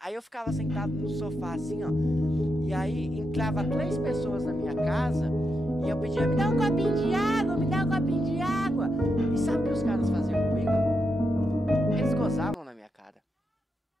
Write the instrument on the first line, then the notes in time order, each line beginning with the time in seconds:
grand piano
0.46 G#1
0.66 B3
0.84 D#4
1.02 G#4
1.37 B3
1.53 D#4
1.70 G#4
1.87 D#2
2.04 B3
2.22 D#4
2.39 G#4
2.76 B3
2.97 D#4
3.17 G#4
3.36 G#1
3.55 B3
3.71 D#4 C#5
3.91 G#4
4.07 B4
4.27 B3
4.45 D#4
4.62 G#4
4.77 D#2 D#5
4.97 B3
5.15 D#4
5.32 G#4
5.68 B3
5.83 D#4 C#5
6.01 G#4
6.17 G#1 B4
6.37 A#3
6.51 C#4 A#4
6.69 E4
6.85 G#4
7.04 A#3
7.21 C#4
7.39 E4
7.57 G#1
7.75 A#3
7.93 C#4
8.12 E4
8.48 A#3
8.66 C#4
8.84 E4
8.99 G1 A#4
9.17 A#3
9.35 G2
9.49 D#4 B4
9.66 C#5
9.85 A#3
10.02 G2
10.19 D#4
10.33 G1 D#5
10.52 A#3
10.67 G2 E5
10.86 D#4
11.19 A#3
11.36 G2
11.53 D#4
11.68 G#1 D#5
11.87 G#3
12.02 B3 C#5
12.21 D#4